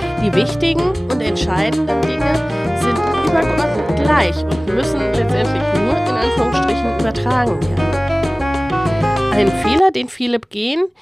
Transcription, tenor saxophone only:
0.02 0.31 F4 medium
0.33 0.42 C4 medium
1.89 2.06 A#3 loud
2.05 2.20 D#4 loud
2.21 2.38 C#4 medium
2.36 2.51 D4 medium
2.51 2.68 D#4 medium
2.67 2.82 F4 medium
2.83 3.00 G4 medium
2.98 3.13 G#4 loud
3.14 3.30 G4 loud
3.29 3.45 F4 medium
3.43 3.61 D#4 medium
3.59 3.77 D4 medium
3.75 3.92 F3 medium
3.90 4.07 G#3 medium
4.05 4.36 D4 medium
4.68 4.85 F#3 medium
4.84 4.99 G3 medium
4.99 5.17 G#3 medium
5.15 5.30 A#3 medium
5.31 5.48 B3 medium
5.46 5.63 C4 medium
5.62 5.79 D4 loud
5.77 5.94 D#4 medium
5.92 6.10 F4 medium
6.08 6.22 F#4 medium
6.23 6.40 A#4 loud
6.39 6.53 G#4 medium
6.54 6.71 F#4 loud
6.69 7.00 F4 medium
7.79 7.95 D#4 medium
7.93 8.08 C#4 medium
8.09 8.27 E4 loud
8.25 8.40 D#4 medium
8.40 8.69 C#4 medium
8.72 8.89 F#4 medium
8.87 9.02 E4 medium
9.03 9.19 G#4 loud
9.17 9.34 G4 medium
9.33 9.63 F4 medium
9.64 9.79 G#4 loud

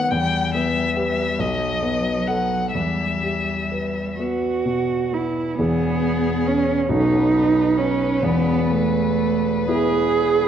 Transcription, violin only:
0.00 0.13 F#5 medium
0.11 0.54 G5 medium
0.55 1.41 E5 medium
1.40 2.29 D#5 medium
2.27 2.73 F#5 medium
2.74 4.16 E5 medium
5.58 6.91 G#4 medium
6.89 10.47 B4 medium

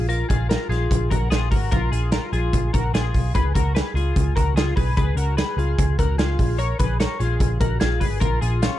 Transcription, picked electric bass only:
0.00 0.23 A#1 medium
0.30 0.55 A#1 medium
0.69 0.86 A#1 medium
0.91 1.07 A#1 medium
1.11 1.28 A#1 loud
1.31 1.51 A#1 loud
1.51 1.68 G#1 medium
1.72 1.89 A#1 loud
1.92 2.17 A#1 medium
2.33 2.50 A#1 medium
2.53 2.70 A#1 medium
2.74 2.90 A#1 medium
2.94 3.11 A#1 medium
3.15 3.31 B1 medium
3.35 3.51 C#2 loud
3.55 3.80 C#2 medium
3.94 4.11 C#2 medium
4.16 4.33 C#2 medium
4.37 4.53 C#2 medium
4.54 4.72 C#2 medium
4.77 4.94 B1 medium
4.97 5.14 C#2 medium
5.16 5.41 C#2 medium
5.57 5.74 C#2 medium
5.78 5.95 C#2 medium
5.99 6.16 C#2 loud
6.18 6.35 C#2 medium
6.39 6.73 A#1 medium
6.79 7.05 A#1 medium
7.20 7.37 A#1 medium
7.40 7.57 A#1 loud
7.60 7.77 A#1 loud
7.82 8.01 A#1 medium
8.01 8.18 G#1 medium
8.21 8.38 A#1 medium
8.42 8.67 A#1 medium

